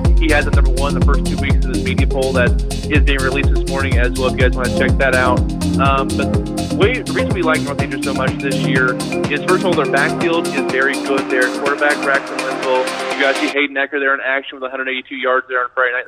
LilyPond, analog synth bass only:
\new Staff \with { instrumentName = "Analog synth bass" } { \clef bass \time 4/4 \key f \dorian \tempo 4 = 124 r8 f,,16 f,,16 r8 f,,16 f,,16 r8 f,,16 f,,16 r8 f,,16 f,16 | r8 f,,16 f,,16 r8 f,,16 f,,16 r8 f,,16 f,,16 r8 f,,16 f,16 | r8 f,,16 f,,16 r8 f,,16 f,,16 r8 f,,16 f,,16 r8 f,,16 f,16 | r8 f,,16 f,,16 r8 f,,16 f,,16 r8 f,,16 f,16 r8 c,16 f,,16 |
r8 ees,,16 ees,,16 r8 ees,,16 ees,,16 r8 ees,,16 ees,,16 r8 ees,,16 ees,16 | r8 ees,,16 ees,,16 r8 ees,,16 ees,,16 r8 ees,,16 ees,,16 r8 ees,,16 ees,16 | r8 ees,,16 ees,,16 r8 ees,,16 ees,,16 r8 ees,,16 ees,,16 r8 ees,,16 ees,16 | }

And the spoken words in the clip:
he has the number one the first two weeks of his media poll that is being released this morning as well. If you guys want to check that out. Um, but the way the reason we like North Andrew so much this year is first of all their backfield is very good there at quarterback Braxton Linville. You guys see Hayden Ecker there in action with 182 yards there on Friday night,